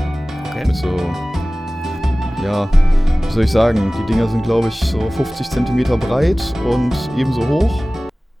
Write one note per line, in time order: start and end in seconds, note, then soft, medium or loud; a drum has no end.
0.00 0.54 D2 medium
0.00 0.61 D3 medium
0.00 0.23 B3 medium
0.00 0.23 D4 medium
0.00 0.26 D4 medium
0.00 0.24 F#4 medium
0.00 0.27 B4 medium
0.00 0.28 D5 medium
0.00 0.16 F#5 loud
0.00 0.28 F#5 medium
0.14 0.31 E5 medium
0.14 pandeiro soft
0.14 shaker soft
0.28 0.76 B3 medium
0.28 0.43 D4 soft
0.28 0.76 D4 soft
0.28 0.44 B4 soft
0.28 0.44 D5 soft
0.28 0.44 F#5 medium
0.28 0.67 G5 loud
0.28 pandeiro medium
0.28 tamborim medium
0.44 0.55 D4 medium
0.44 0.55 B4 medium
0.44 0.55 D5 medium
0.44 0.55 F#5 medium
0.44 pandeiro medium
0.44 tamborim medium
0.44 shaker medium
0.64 1.24 D2 medium
0.64 1.31 D3 medium
0.64 0.99 F#5 medium
0.64 pandeiro medium
0.64 shaker medium
0.64 surdo loud
0.82 1.12 B3 medium
0.82 1.12 D4 medium
0.82 1.12 F#4 medium
0.82 0.96 B4 soft
0.82 0.97 D5 soft
0.82 0.98 F#5 soft
0.82 pandeiro soft
0.82 tamborim medium
0.82 shaker soft
0.97 1.14 D4 medium
0.97 1.15 B4 medium
0.97 1.14 D5 medium
0.97 1.13 F#5 medium
0.97 1.37 B5 medium
0.97 pandeiro medium
0.97 tamborim medium
0.97 shaker medium
1.14 1.62 B3 medium
1.14 1.62 D4 medium
1.14 1.63 G4 medium
1.14 1.32 B4 soft
1.14 1.32 D5 soft
1.14 1.31 F#5 soft
1.14 pandeiro medium
1.14 shaker medium
1.34 1.94 E2 medium
1.34 2.01 E3 medium
1.34 1.83 D4 medium
1.34 1.83 G4 medium
1.34 1.84 B4 medium
1.34 1.84 E5 medium
1.34 2.74 A5 loud
1.34 pandeiro medium
1.34 tamborim medium
1.34 shaker medium
1.34 surdo medium
1.52 pandeiro soft
1.52 shaker soft
1.68 pandeiro medium
1.68 shaker medium
1.84 2.32 B3 medium
1.84 1.94 D4 medium
1.84 2.32 D4 medium
1.84 1.95 G4 medium
1.84 2.32 G4 medium
1.84 1.95 B4 medium
1.84 1.95 E5 medium
1.84 pandeiro medium
1.84 shaker medium
2.03 2.33 B1 medium
2.03 2.70 B2 medium
2.03 pandeiro medium
2.03 tamborim medium
2.03 shaker medium
2.03 surdo loud
2.22 2.36 G4 soft
2.22 2.37 B4 soft
2.22 2.38 E5 soft
2.22 pandeiro soft
2.22 tamborim medium
2.22 shaker soft
2.37 2.85 B3 medium
2.37 2.54 D4 medium
2.37 2.85 D4 medium
2.37 2.53 G4 medium
2.37 2.85 G4 medium
2.37 2.52 B4 medium
2.37 2.51 E5 medium
2.37 pandeiro medium
2.52 2.71 G4 soft
2.52 2.71 B4 soft
2.52 2.70 E5 soft
2.52 pandeiro medium
2.52 shaker medium
2.72 3.33 E2 medium
2.72 3.40 E3 medium
2.72 3.04 D4 medium
2.72 3.05 G4 medium
2.72 3.06 B4 medium
2.72 3.06 E5 medium
2.72 2.94 G5 loud
2.72 pandeiro medium
2.72 tamborim medium
2.72 shaker medium
2.72 surdo medium
2.92 3.38 B3 medium
2.92 3.38 D4 medium
2.92 3.38 G4 medium
2.92 3.07 E5 medium
2.92 pandeiro soft
2.92 shaker soft
3.05 3.21 D4 soft
3.05 3.21 G4 medium
3.05 3.22 B4 soft
3.05 3.22 E5 medium
3.05 3.16 F#5 medium
3.05 pandeiro medium
3.05 tamborim medium
3.05 surdo medium
3.22 3.33 D4 medium
3.22 3.33 G4 medium
3.22 3.33 B4 medium
3.22 3.33 E5 medium
3.22 pandeiro medium
3.22 tamborim medium
3.22 shaker medium
3.42 4.02 E2 medium
3.42 4.10 B2 soft
3.42 3.90 B3 medium
3.42 3.90 D4 medium
3.42 3.91 G4 medium
3.42 3.75 G5 medium
3.42 pandeiro medium
3.42 shaker medium
3.42 surdo medium
3.60 3.75 G4 soft
3.60 3.75 B4 soft
3.60 3.76 E5 soft
3.60 pandeiro soft
3.60 tamborim medium
3.60 shaker soft
3.75 3.93 D4 medium
3.75 3.93 G4 medium
3.75 3.92 B4 medium
3.75 3.91 E5 medium
3.75 4.14 B5 medium
3.75 pandeiro medium
3.75 tamborim medium
3.75 shaker medium
3.92 4.59 G3 medium
3.92 4.59 C#4 medium
3.92 4.59 E4 medium
3.92 4.11 G4 soft
3.92 4.10 B4 soft
3.92 4.10 E5 medium
3.92 pandeiro medium
3.92 shaker medium
4.12 4.71 A1 medium
4.12 4.79 A2 medium
4.12 4.61 G4 medium
4.12 4.61 A4 medium
4.12 4.61 C#5 medium
4.12 4.62 G5 medium
4.12 4.47 A5 medium
4.12 pandeiro medium
4.12 tamborim medium
4.12 shaker medium
4.12 surdo medium
4.31 pandeiro soft
4.31 shaker soft
4.46 4.85 G5 medium
4.46 pandeiro medium
4.62 4.72 G4 medium
4.62 4.73 A4 medium
4.62 4.73 C#5 medium
4.62 4.73 G5 medium
4.62 pandeiro medium
4.62 shaker medium
4.82 5.12 E2 medium
4.82 5.49 E3 medium
4.82 5.27 G3 medium
4.82 5.27 C#4 medium
4.82 5.28 E4 medium
4.82 5.18 E5 medium
4.82 pandeiro medium
4.82 tamborim medium
4.82 shaker medium
4.82 surdo loud
5.00 5.15 A4 soft
5.00 5.16 C#5 soft
5.00 5.16 G5 soft
5.00 pandeiro soft
5.00 tamborim medium
5.00 shaker soft
5.15 5.32 G4 medium
5.15 5.33 A4 medium
5.15 5.31 C#5 medium
5.15 5.32 F#5 medium
5.15 5.31 G5 medium
5.15 pandeiro medium
5.32 5.50 A4 soft
5.32 5.50 C#5 soft
5.32 5.49 G5 soft
5.32 6.24 G5 medium
5.32 pandeiro medium
5.32 shaker medium
5.51 6.11 A1 medium
5.51 6.18 A2 medium
5.51 5.99 G3 medium
5.51 5.99 C#4 medium
5.51 5.99 E4 medium
5.51 5.84 G4 medium
5.51 5.84 A4 medium
5.51 5.85 C#5 medium
5.51 5.86 G5 medium
5.51 pandeiro medium
5.51 tamborim medium
5.51 shaker medium
5.51 surdo medium
5.70 pandeiro soft
5.70 shaker soft
5.85 6.00 G4 soft
5.85 6.01 A4 medium
5.85 6.01 C#5 soft
5.85 6.01 G5 medium
5.85 pandeiro medium
5.85 tamborim medium
5.85 shaker medium
5.85 surdo medium
6.01 6.50 G3 medium
6.01 6.50 C#4 medium
6.01 6.50 E4 medium
6.01 6.12 G4 medium
6.01 6.12 A4 medium
6.01 6.12 C#5 medium
6.01 6.12 G5 medium
6.01 pandeiro medium
6.01 tamborim medium
6.01 shaker medium
6.21 6.80 A1 medium
6.21 6.88 E3 soft
6.21 pandeiro medium
6.21 shaker medium
6.21 surdo loud
6.39 6.55 A4 soft
6.39 6.55 C#5 soft
6.39 6.55 G5 soft
6.39 pandeiro soft
6.39 tamborim medium
6.39 shaker soft
6.55 6.85 G3 medium
6.55 6.85 C#4 medium
6.55 6.85 E4 medium
6.55 6.71 G4 medium
6.55 6.72 A4 medium
6.55 6.71 C#5 medium
6.55 6.70 G5 medium
6.55 6.93 B5 medium
6.55 pandeiro medium
6.55 tamborim medium
6.72 6.90 A4 soft
6.72 6.89 C#5 soft
6.72 6.89 G5 soft
6.72 pandeiro medium
6.72 shaker medium
6.91 7.50 D2 medium
6.91 7.57 D3 medium
6.91 7.37 A3 medium
6.91 7.40 F#4 medium
6.91 7.38 F#4 medium
6.91 7.40 A4 medium
6.91 7.40 C#5 medium
6.91 7.41 D5 medium
6.91 8.10 A5 medium
6.91 pandeiro medium
6.91 tamborim medium
6.91 shaker medium
6.91 surdo medium
7.10 pandeiro soft
7.10 shaker soft
7.25 pandeiro medium
7.40 7.88 A3 medium
7.40 7.89 C#4 medium
7.40 7.51 F#4 medium
7.40 7.89 F#4 medium
7.40 7.51 A4 medium
7.40 7.51 C#5 medium
7.40 7.52 D5 medium
7.40 pandeiro medium
7.40 shaker medium
7.60 7.90 A1 medium
7.60 8.10 A2 soft
7.60 pandeiro medium
7.60 tamborim medium
7.60 shaker medium
7.60 surdo loud
7.79 7.93 A4 soft
7.79 7.94 C#5 soft
7.79 7.94 D5 soft
7.79 pandeiro soft
7.79 tamborim medium
7.79 shaker soft
7.94 8.10 A3 soft
7.94 8.10 C#4 medium
7.94 8.10 F#4 medium
7.94 8.10 A4 medium
7.94 8.10 C#5 medium
7.94 8.09 D5 medium
7.94 pandeiro medium